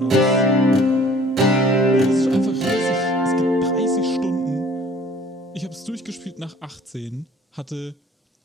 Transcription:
Already playing: C4
0.10 C3 G3 C4 D4 G4
0.73 C3 G3
1.37 C3 G3 C4 D4 G4
1.99 C3 G3
2.31 C3 G3
2.61 F3 C4
2.67 F4 A4

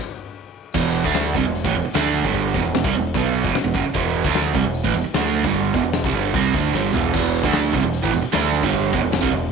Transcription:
0.73 E1 E2 B2 E3, kick, crash, tambourine
0.94 open hi-hat
1.04 D2 D3 A3 D4, kick
1.14 snare, open hi-hat, tambourine
1.35 C2 C3 G3, kick, open hi-hat, tambourine
1.44 E1 E2 B2
1.55 open hi-hat, tambourine
1.65 A1 A2 E3, kick
1.74 E1 E2 B2, open hi-hat, tambourine
1.85 muted picked electric bass stroke, muted overdriven electric guitar stroke
1.95 D2 D3 A3 D4, snare, open hi-hat, tambourine
2.05 snare
2.15 open hi-hat, tambourine
2.24 G1 G2 D3 G3, kick
2.34 kick, open hi-hat, tambourine
2.54 E1 E2 B2, kick, open hi-hat
2.64 E1 E2 B2, snare
2.74 E1 E2 B2, snare, open hi-hat, tambourine
2.84 C2 C3 G3, kick
2.94 E1 E2 B2, open hi-hat, tambourine
3.14 B1 B2 F#3 B3, kick, open hi-hat, tambourine
3.34 open hi-hat, tambourine
3.44 E1 E2 B2, kick
3.54 muted picked electric bass stroke, muted overdriven electric guitar stroke, snare, open hi-hat, tambourine
3.64 E1 E2 B2
3.74 F#1 F#2 C#3, kick, open hi-hat, tambourine
3.85 muted overdriven electric guitar stroke, muted picked electric bass stroke
3.94 E1 E2 B2 E3, kick, open hi-hat, tambourine
4.15 open hi-hat
4.24 D2 D3 A3 D4, kick
4.33 snare, open hi-hat, tambourine
4.54 C2 C3 G3, kick, open hi-hat, tambourine
4.65 E1 E2 B2
4.74 open hi-hat, tambourine
4.84 A1 A2 E3, kick
4.94 E1 E2 B2, open hi-hat, tambourine
5.05 muted overdriven electric guitar stroke, muted picked electric bass stroke
5.14 D2 D3 A3 D4, snare, open hi-hat, tambourine
5.33 open hi-hat, tambourine
5.44 G1 G2 D3 G3, kick
5.54 kick, open hi-hat, tambourine
5.74 E1 E2 B2, kick, open hi-hat, tambourine
5.83 E1 E2 B2
5.93 E1 E2 B2, snare, open hi-hat, tambourine
6.04 C2 C3 G3, kick
6.13 G1 G2 D3 G3, open hi-hat, tambourine
6.34 C2 C3 G3 C4, kick, open hi-hat, tambourine
6.54 D2 D3 A3 D4, kick, open hi-hat
6.72 G1 G2 D3 G3, snare, tambourine
6.92 E1 E2 B2 E3, floor tom, tambourine
7.13 E1 E2 B2 E3, kick, crash, tambourine
7.34 open hi-hat
7.43 D2 D3 A3 D4, kick
7.53 snare, open hi-hat, tambourine
7.73 C2 C3 G3, kick, open hi-hat, tambourine
7.83 E1 E2 B2
7.93 open hi-hat, tambourine
8.02 A1 A2 E3, kick
8.13 E1 E2 B2, open hi-hat, tambourine
8.22 muted overdriven electric guitar stroke, muted picked electric bass stroke
8.32 D2 D3 A3 D4, snare, open hi-hat, tambourine
8.53 open hi-hat, tambourine
8.63 G1 G2 D3 G3, kick
8.73 kick, open hi-hat, tambourine
8.93 E1 E2 B2, kick, open hi-hat
9.03 E1 E2 B2
9.12 E1 E2 B2, snare, open hi-hat, tambourine
9.21 C2 C3 G3, kick
9.33 E1 E2 B2, open hi-hat

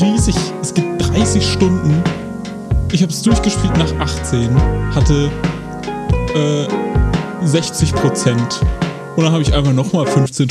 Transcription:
Already playing: D#3 F#3 G#3 B3 D#4 F#4 G#4 C#5
0.19 G#1, kick
0.35 F#4, snare, closed hi-hat
0.77 F4, closed hi-hat
1.02 F1, closed hi-hat
1.16 F#1 C#3 G#3 A#3 C#4 F5
1.21 F#4 A#4, closed hi-hat
1.61 closed hi-hat
1.90 snare
2.06 snare, closed hi-hat
2.45 closed hi-hat
2.71 F1, kick
2.90 closed hi-hat
3.27 G#3 C#4 F5, kick, closed hi-hat
3.34 F#4 G#4
3.56 G#1
3.70 D#2 D#3 B3 C#4 G4
3.74 D#4 G4 A#4, snare, closed hi-hat
4.17 closed hi-hat
4.43 closed hi-hat
4.54 G#1 F#3 G#3 B3, kick
4.58 D#4 F#4 A#4, closed hi-hat
5.00 kick, closed hi-hat
5.28 snare
5.44 snare, closed hi-hat
5.83 closed hi-hat
5.88 G#4
6.09 A#1 B4, kick
6.28 B4, closed hi-hat
6.67 G#3 B3 D#4, closed hi-hat
6.72 F#4 G#4 A#4
6.95 G#1, kick
7.13 snare, closed hi-hat
7.55 closed hi-hat
7.80 F1, closed hi-hat
7.92 C#3 G#3 C#4 F4 A#4
7.97 F#4 A#4, closed hi-hat
8.38 closed hi-hat
8.62 kick, snare
8.82 snare, closed hi-hat
9.20 closed hi-hat
9.47 kick, closed hi-hat
9.65 closed hi-hat
10.03 G#3 C#4 F4, closed hi-hat
10.09 F#4 G#4

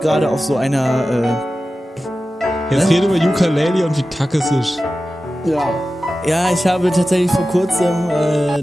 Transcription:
Already playing: C#3 E3 C#4 E4 F#4 A4 C#5 D5 E5
0.09 A2 F#4 C#5
0.49 F#3
0.85 A3 G#4 E5
1.24 C#4 F#5
1.28 A4
2.04 A3
2.41 D2 E5
2.46 A4
2.80 D5
2.84 A2 F#4
3.20 D3 E5
3.26 G#4
3.60 E3 E5
3.64 A4
4.40 D3 F#5
4.45 A4
4.78 E5
4.83 E2 A4
5.23 B2
5.58 A5 B5
5.65 E3 C#5
6.03 B5
6.08 E2 E5
6.44 B2 B5
6.49 D5
6.86 E3 A5
6.92 C#5
7.28 A2 G#5
7.33 C#5
7.69 E3 F#5
7.74 A4
7.78 E5 F#5
7.88 A4
8.10 A3 E5
8.15 G#4
8.49 C#4 G#5

